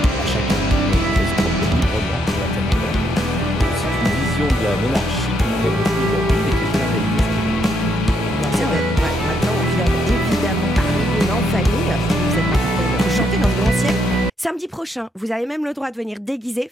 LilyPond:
<<
  \new Staff \with { instrumentName = "Cello" } { \time 4/4 \key e \minor \tempo 4 = 134 c'4 r8 d'8 e'4. r8 | \key e \dorian r4. g8 a4 b8 d'8 | e'8 e'2 r4. | r8 g'2 e'8 b8 a8~ |
a2~ a8 r4 b'8 | ais'8 a'8 g'8 e'8 g'8 e'8 d'8 b8 | d'8 b8 g4 r4 d'8 e'8 | a'4 b'4 r8 b'8 r8 b'8 | }
  \new Staff \with { instrumentName = "Clean electric guitar" } { \time 4/4 \key e \minor r1 | \key e \dorian <e b d' g'>8 <b d' g'>8 <e b d' g'>4 <e b d' g'>8 <b d' g'>8 <e b d' g'>8 <b d' g'>8 | <e b d' g'>8 <b d' g'>8 <e b d' g'>4 <e b d' g'>8 <b d' g'>8 <e b d' g'>8 <b d' g'>8 | <a, e a cis' e'>8 <a cis' e'>8 <e a cis' e'>4 <a, e a cis' e'>8 <a cis' e'>8 <e a cis' e'>8 <a cis' e'>8 |
<a, e a cis' e'>8 <a cis' e'>8 <e a cis' e'>4 <a, e a cis' e'>8 <a cis' e'>8 <e a cis' e'>8 <a cis' e'>8 | r1 | r1 | r1 | }
  \new Staff \with { instrumentName = "Distorted electric guitar" } { \time 4/4 \key e \minor <c g c' e'>8 <g c' e'>8 <c g c' e'>8 <g c' e'>8 <e g b e'>4 <e g b e'>8 <g b e'>8 | \key e \dorian <e g b e'>2 <e g b e'>2 | <e g b e'>2 <e g b e'>2 | <a, e a cis' e'>2 <a, e a cis' e'>2 |
<a, e a cis' e'>2 <a, e a cis' e'>2 | <e g b e'>2 <e g b e'>2 | <e g b e'>2 <e g b e'>2 | <b, fis b dis'>2 <b, fis b dis'>2 | }
  \new Staff \with { instrumentName = "Distorted electric guitar" } { \clef bass \time 4/4 \key e \minor <c g c' e'>8 <g c' e'>8 <c g c' e'>4 <e g b e'>8 <g b e'>8 <e g b e'>8 <g b e'>8 | \key e \dorian r1 | r1 | r1 |
r1 | <e, b, e>1 | <e, b, e>1 | <b, fis b>1 | }
  \new Staff \with { instrumentName = "Picked electric bass" } { \clef bass \time 4/4 \key e \minor c,8 c,8 g,,4 e,,8 e,,8 e,,8 e,,8 | \key e \dorian e,,8 e,,8 e,,8 e,,8 e,,8 e,,8 e,,8 e,,8 | e,,8 b,,8 e,,8 e,,8 e,,8 a,,8 e,,8 b,,8 | a,,8 a,,8 a,,8 a,,8 a,,8 a,,8 a,,8 a,,8 |
a,,8 e,,8 a,,8 a,,8 a,,8 d,8 a,,8 e,8 | e,,8 e,,8 e,,8 e,,8 e,,8 e,,8 e,,8 e,,8 | e,,8 b,,8 e,,8 e,,8 e,,8 a,,8 e,,8 a,,8 | b,,8 b,,8 b,,8 b,,8 b,,8 b,,8 b,,8 b,,8 | }
  \new DrumStaff \with { instrumentName = "Drums" } \drummode { \time 4/4 <cymc bd>8 cymc8 <cymc sn>8 <cymc bd>8 <cymc bd>8 <cymc bd>8 <cymc sn>8 sn16 tomfh16 | <cymc bd>16 sn8. <hho sn>4 <hho bd>8 bd8 <hho sn>4 | <hho bd>4 <hho sn>4 <hho bd>4 <hho sn>4 | <hho bd>4 <hho sn>4 <hho bd>8 bd16 sn16 <hho sn>4 |
<hho bd>16 sn8. <hho sn>4 <hho bd>8. sn16 <hho sn>4 | <hho bd>16 sn8. <hho sn>4 <hho bd>8 bd8 <hho sn>4 | <hho bd>16 sn8. <hho sn>4 <hho bd>8. sn16 <hho sn>4 | <hho bd>4 <hho sn>4 <hho bd>8 bd16 sn16 <hho sn>4 | }
>>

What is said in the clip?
à chacun et on pouvait se promener librement à l'intérieur. Euh, c'est une vision de la monarchie que nous n'avons plus aujourd'hui, mais qui était la réalité de cette époque. Ah ouais. vrai. Ouais, maintenant, on vient évidemment par milliers, mais en famille, pour vivre cette parenthèse Mhm. enchantée dans ce grand siècle. Samedi prochain, vous avez même le droit de venir déguisé.